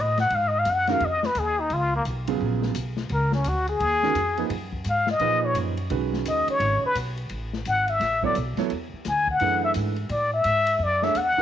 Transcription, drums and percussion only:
0.17 snare soft
0.17 ride soft
0.30 ride medium
0.65 hi-hat pedal medium
0.65 ride medium
0.87 snare soft
0.87 ride soft
1.00 ride medium
1.23 snare soft
1.35 hi-hat pedal medium
1.35 ride medium
1.70 ride medium
2.05 hi-hat pedal medium
2.05 ride medium
2.27 ride medium
2.62 snare soft
2.75 hi-hat pedal medium
2.75 ride medium
2.97 snare soft
3.09 ride medium
3.32 snare soft
3.44 hi-hat pedal medium
3.44 ride medium
3.67 ride soft
3.80 ride medium
4.03 snare soft
4.15 hi-hat pedal medium
4.15 ride medium
4.37 ride soft
4.50 ride medium
4.73 kick soft
4.84 hi-hat pedal soft
4.84 ride medium
5.07 snare soft
5.19 ride medium
5.55 hi-hat pedal soft
5.55 ride medium
5.77 ride soft
5.90 ride medium
6.13 snare soft
6.25 hi-hat pedal medium
6.25 ride medium
6.48 ride medium
6.60 ride medium
6.95 hi-hat pedal medium
6.95 ride medium
7.17 ride soft
7.29 ride medium
7.53 snare soft
7.65 hi-hat pedal soft
7.65 ride medium
7.88 ride soft
8.01 snare soft
8.01 ride medium
8.23 kick medium
8.35 hi-hat pedal medium
8.35 ride medium
8.57 snare soft
8.57 ride soft
8.70 ride medium
9.05 snare soft
9.05 hi-hat pedal medium
9.05 ride medium
9.27 kick medium
9.40 ride medium
9.74 hi-hat pedal medium
9.74 ride medium
9.96 ride soft
10.09 ride medium
10.44 hi-hat pedal soft
10.44 ride medium
10.67 ride medium
11.02 snare soft
11.15 hi-hat pedal medium
11.15 ride medium

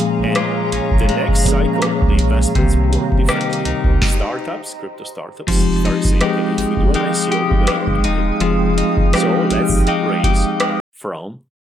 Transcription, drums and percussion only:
0.00 closed hi-hat medium
0.35 cross-stick loud
0.35 closed hi-hat medium
0.72 closed hi-hat medium
0.91 kick medium
1.09 closed hi-hat soft
1.28 kick medium
1.46 kick medium
1.46 closed hi-hat medium
1.82 cross-stick medium
1.82 closed hi-hat medium
2.02 kick medium
2.19 closed hi-hat medium
2.55 kick loud
2.55 closed hi-hat medium
2.93 closed hi-hat medium
3.12 kick medium
3.29 cross-stick loud
3.29 closed hi-hat soft
3.41 closed hi-hat medium
3.53 closed hi-hat medium
3.65 closed hi-hat medium
3.84 kick medium
4.02 kick loud
4.02 snare medium
5.48 kick loud
5.48 closed hi-hat medium
5.48 crash loud
5.85 closed hi-hat medium
6.05 kick loud
6.21 cross-stick loud
6.21 closed hi-hat medium
6.58 closed hi-hat medium
6.77 kick medium
6.94 closed hi-hat soft
7.32 closed hi-hat medium
7.51 kick medium
7.67 cross-stick loud
7.67 closed hi-hat medium
7.87 kick medium
8.04 closed hi-hat medium
8.40 closed hi-hat medium
8.78 closed hi-hat medium
8.97 kick loud
9.13 cross-stick loud
9.13 closed hi-hat medium
9.50 closed hi-hat medium
9.70 kick medium
9.87 closed hi-hat soft
10.24 kick loud
10.24 closed hi-hat medium
10.60 cross-stick loud
10.60 closed hi-hat medium

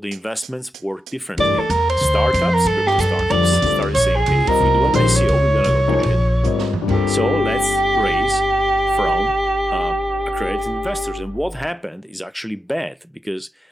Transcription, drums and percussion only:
0.11 closed hi-hat soft
0.43 closed hi-hat soft
0.74 closed hi-hat soft
1.06 closed hi-hat soft
1.38 ride medium
1.70 hi-hat pedal soft
1.70 ride medium
1.90 ride medium
2.34 hi-hat pedal medium
2.34 ride medium
2.67 ride soft
2.87 snare soft
2.99 snare soft
2.99 hi-hat pedal soft
2.99 ride medium
3.19 kick soft
3.19 ride soft
3.30 ride soft
3.42 snare soft
3.52 snare soft
3.62 hi-hat pedal medium
3.62 ride medium
3.82 ride soft
3.95 ride medium
4.26 hi-hat pedal soft
4.26 ride medium
4.47 kick medium
4.47 ride medium
4.93 hi-hat pedal medium
4.93 ride medium
5.28 ride medium
5.64 hi-hat pedal medium
5.64 ride medium
6.03 ride medium
6.44 hi-hat pedal soft
6.59 snare soft
6.73 floor tom medium
6.88 kick medium
6.88 crash medium
7.17 cymbal swell soft

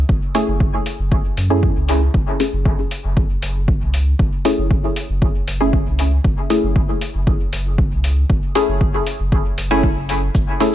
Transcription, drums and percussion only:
0.09 kick loud
0.35 open hi-hat medium
0.60 kick loud
0.86 open hi-hat medium
1.12 kick loud
1.37 open hi-hat medium
1.63 kick loud
1.89 open hi-hat medium
2.14 kick loud
2.40 open hi-hat medium
2.65 kick loud
2.91 open hi-hat medium
3.17 kick loud
3.42 open hi-hat medium
3.68 kick loud
3.94 open hi-hat medium
4.19 kick loud
4.45 open hi-hat medium
4.71 kick loud
4.96 open hi-hat medium
5.22 kick loud
5.48 open hi-hat medium
5.73 kick loud
5.99 open hi-hat medium
6.24 kick loud
6.50 open hi-hat medium
6.76 kick loud
7.01 open hi-hat medium
7.27 kick loud
7.53 open hi-hat medium
7.78 kick loud
8.04 open hi-hat medium
8.30 kick loud
8.55 open hi-hat medium
8.81 kick loud
9.07 open hi-hat medium
9.32 kick loud
9.58 open hi-hat medium
9.83 kick loud
10.09 open hi-hat medium
10.35 kick loud
10.35 cabasa soft
10.60 open hi-hat medium

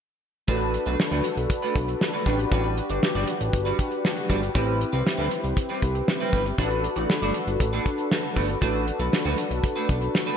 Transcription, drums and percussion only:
0.48 kick loud
0.48 closed hi-hat medium
0.61 closed hi-hat soft
0.74 closed hi-hat medium
0.86 closed hi-hat medium
1.00 snare loud
1.12 closed hi-hat soft
1.24 closed hi-hat medium
1.37 closed hi-hat medium
1.50 kick loud
1.50 closed hi-hat loud
1.63 closed hi-hat soft
1.76 kick loud
1.76 closed hi-hat medium
1.88 closed hi-hat soft
2.01 snare loud
2.26 kick medium
2.26 closed hi-hat medium
2.39 closed hi-hat medium
2.52 kick loud
2.52 closed hi-hat medium
2.64 closed hi-hat soft
2.77 closed hi-hat medium
2.89 closed hi-hat medium
3.03 snare loud
3.15 closed hi-hat soft
3.27 closed hi-hat medium
3.41 closed hi-hat medium
3.53 kick loud
3.53 closed hi-hat loud
3.66 closed hi-hat soft
3.79 kick medium
3.79 closed hi-hat medium
3.92 closed hi-hat soft
4.05 snare loud
4.17 closed hi-hat soft
4.30 kick medium
4.30 closed hi-hat medium
4.43 closed hi-hat medium
4.55 kick loud
4.55 closed hi-hat medium
4.81 closed hi-hat medium
4.93 closed hi-hat soft
5.07 snare loud
5.31 closed hi-hat medium
5.44 closed hi-hat medium
5.57 kick loud
5.57 closed hi-hat loud
5.82 kick medium
5.82 closed hi-hat medium
5.95 closed hi-hat soft
6.08 snare loud
6.33 kick medium
6.33 closed hi-hat medium
6.46 closed hi-hat medium
6.58 kick loud
6.58 closed hi-hat medium
6.71 closed hi-hat soft
6.84 closed hi-hat medium
6.96 closed hi-hat medium
7.10 snare loud
7.22 closed hi-hat soft
7.34 closed hi-hat medium
7.47 closed hi-hat medium
7.60 kick loud
7.60 closed hi-hat loud
7.86 kick loud
7.86 closed hi-hat medium
7.98 closed hi-hat soft
8.12 snare loud
8.24 closed hi-hat soft
8.36 kick medium
8.36 open hi-hat medium
8.49 closed hi-hat medium
8.62 kick loud
8.62 closed hi-hat medium
8.88 closed hi-hat medium
8.99 closed hi-hat medium
9.13 snare loud
9.26 closed hi-hat soft
9.38 closed hi-hat medium
9.51 closed hi-hat medium
9.64 kick loud
9.64 closed hi-hat loud
9.77 closed hi-hat soft
9.89 kick loud
9.89 closed hi-hat medium
10.02 closed hi-hat soft
10.15 snare loud
10.27 closed hi-hat soft

